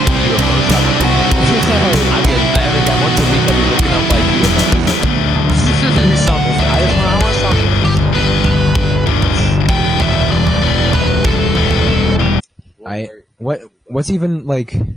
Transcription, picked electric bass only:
0.07 C2
0.38 C2
0.69 C2
1.00 C2
1.31 C3
1.62 E2
1.93 C2
2.24 C2
2.55 B1
3.17 B1
3.49 B1
3.79 E1
4.10 E1
4.43 E1
4.72 E2
5.03 D2
5.35 D2
5.66 D2
6.28 D2
6.60 D2
6.90 F#1
7.21 G1
7.53 G1
7.84 G1
8.14 G1
8.75 G1
9.07 G1
9.38 G1
9.68 E1
10.00 E1
10.31 E1
10.62 E1
11.25 E1
11.56 E1
11.87 E1
12.18 E1

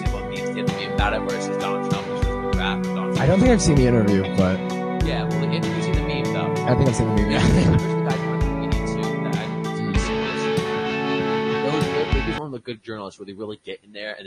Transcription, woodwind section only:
Already playing: D3
0.06 G3 B3 G4 B4
2.53 F#3 F#4
5.01 A2 D3 A3 E4 A4
7.48 C#3 G3
9.95 D3 A3 C#4 F#4 A4

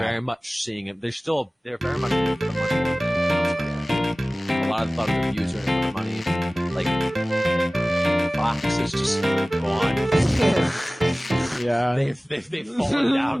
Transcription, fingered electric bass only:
1.81 F1
1.96 C2
2.41 A1
2.71 F1
3.01 A#1
3.16 F2
3.59 D2
3.89 A#1
4.18 C2
4.33 G2
4.78 E2
5.07 C2
5.37 F2
5.52 C2
5.96 A2
6.27 F2
6.56 F2
6.71 C2
7.15 A2
7.45 F2
7.74 A#1
7.89 F2
8.34 D2
8.63 A#1
8.93 C2
9.08 G2
9.53 E2
9.83 C2
10.12 F2
10.42 F2
10.56 F2
11.01 F2
11.31 F1

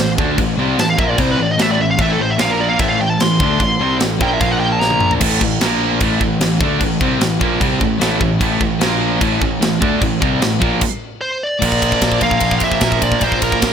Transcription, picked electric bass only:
Already playing: A1
0.18 D2
0.38 A1
0.58 C2
0.78 A1
0.98 A#1
1.18 C2
1.39 A1
1.60 A1
1.80 A1
1.99 A1
2.20 A1
2.40 A#1
2.79 A1
3.00 A1
3.19 A1
3.40 D2
3.60 A1
3.79 C2
3.99 A1
4.21 A#1
4.41 A#1
5.21 A1
5.41 A1
5.61 A#1
6.01 A1
6.21 A1
6.41 A1
6.60 D2
6.80 A1
7.01 C2
7.20 A1
7.41 A#1
7.61 C2
7.80 A1
8.00 A1
8.21 A1
8.41 A1
8.60 A1
8.80 A#1
9.21 A1
9.41 A1
9.61 A1
9.82 D2
10.02 A1
10.22 C2
10.42 A1
10.61 A#1
11.62 A#1
12.01 A#1
12.21 A#1
12.41 A#1
12.61 A#1
12.82 A#1
13.22 A#1
13.62 A#1

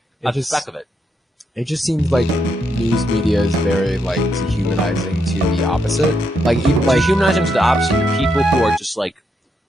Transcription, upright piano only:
2.14 B3 E4 G#4
2.29 B3 E4 G#4
2.92 B3 E4 B4
3.08 B3 E4 G#4
3.38 B3 E4 G#4
3.53 B3 E4 G#4
4.17 B3 E4 G#4
4.31 B3 E4 B4
4.64 C#4 E4 A4
4.79 C#4 E4 B4
5.42 C#4 E4 A4
5.58 C#4 E4 A4
5.88 C#4 E4 G#4
6.04 C#4 E4 G#4
6.66 C#4 E4 A4
6.82 C#4 E4 B4
7.28 B3 E4 G#4
7.74 B3 E4 G#4
7.89 B3 E4 G#4
8.53 B3 E4 G#4

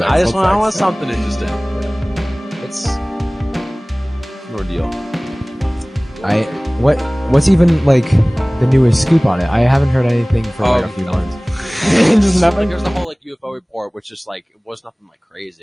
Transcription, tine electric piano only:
0.09 G#3 C4
0.13 F4
0.77 G#3 C4 F4
1.44 G#3 C4
1.52 G4
2.84 A#3 D4 G4
3.53 A#3 D4
3.57 F4
4.76 A#3
4.80 D4
4.84 F4
5.60 C4 D#4
5.64 G4
6.29 C4 D#4
6.34 G4
6.97 C4 D#4
7.05 A#4
8.36 A3 D#4 A4
9.06 A3 D#4 G4
11.12 G#3 C4
11.16 F4
11.81 G#3 C4
11.85 F4
12.48 G#3
12.52 C4 G4

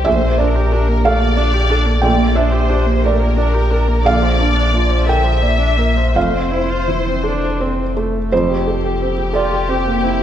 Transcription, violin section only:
0.07 C5
0.39 A#4
1.05 D5
2.06 D5
2.36 C5
3.04 A#4
4.03 D5
5.09 E5
6.15 C5
8.33 G4

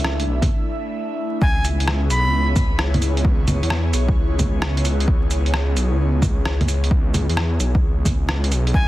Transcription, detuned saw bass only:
Already playing: C#2
0.27 B1
0.42 C#2
1.42 C#2
2.10 B1
2.25 C#2
3.63 E2
3.93 B1
4.08 C#2
5.08 C#2
5.76 B1
5.92 C#2
7.29 E2
7.60 B1
7.75 C#2
8.51 B1
8.74 C#2

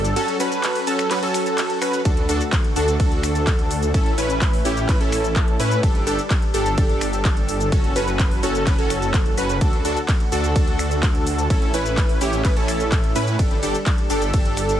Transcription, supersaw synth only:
Already playing: D4 G4 A4
0.16 C#4 F#4 A4
0.40 C#4 F#4 B4
0.87 C#4 F#4 A4
1.11 C#4 F#4 B4
1.23 C#4 F#4 A4
1.82 C#4 F#4 B4
2.05 D4 F#4 A4
2.29 D4 F#4 A4
2.76 D4 F#4 A4
3.00 D4 F#4 A4
3.94 C#4 E4 A4
4.18 C#4 E4 B4
4.65 C#4 E4 G4
4.89 C#4 E4 B4
5.01 C#4 E4 A4
5.60 C#4 E4 B4
5.83 D4 G4 A4
6.07 D4 G4 A4
6.54 D4 G4 A4
6.78 D4 G4 A4
7.72 C#4 F#4 A4
7.96 C#4 F#4 B4
8.43 C#4 F#4 A4
8.67 F#4 B4
8.78 C#4 F#4 A4
9.38 C#4 F#4 B4
9.61 D4 F#4 A4
9.85 D4 F#4 A4
10.32 D4 F#4 A4
10.56 D4 F#4 A4
11.50 C#4 E4 A4
11.74 C#4 E4 B4
12.21 C#4 E4 G4
12.45 C#4 E4 B4
12.57 C#4 E4 A4
13.16 C#4 E4 B4
13.39 D4 G4 A4
13.63 D4 G4 A4
14.10 D4 G4 A4
14.34 D4 G4 A4

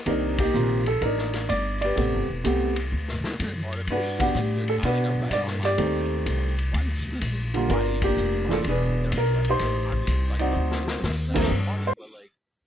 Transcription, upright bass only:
0.06 C2
0.54 A#1
1.01 A1
1.49 G1
1.97 A1
2.13 G1
2.29 E1
2.45 C2
2.92 D2
3.40 F#2
3.87 G2
4.35 A2
4.83 B2
5.30 G2
5.78 D#2
6.26 C2
6.73 D2
7.22 A#1
7.69 G1
8.17 F1
8.64 E1
9.12 B1
9.60 A1
10.07 C2
10.55 D2
11.03 D#2
11.51 G2

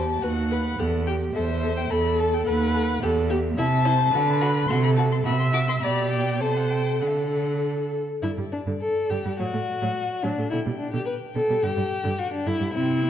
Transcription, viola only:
Already playing: G4
0.23 F#4
0.52 B4
0.79 A4
1.07 G4
1.35 C5
1.91 A4
2.47 B4
3.03 A4
3.30 G4
3.58 E5
3.85 C5
4.13 B4
4.70 A4
5.26 E5
5.83 D5
6.41 C5
7.02 A4
8.23 D3
8.38 G3
8.67 D3
9.11 D3
9.25 G3
9.39 F#3
9.53 A3
9.82 F#3
10.24 F#3
10.38 A3
10.52 D3
10.66 G3
10.93 D3
11.35 D3
11.49 G3
11.63 D3
11.77 G3
12.04 D3
12.46 D3
12.60 G3
12.74 C4
13.01 B3

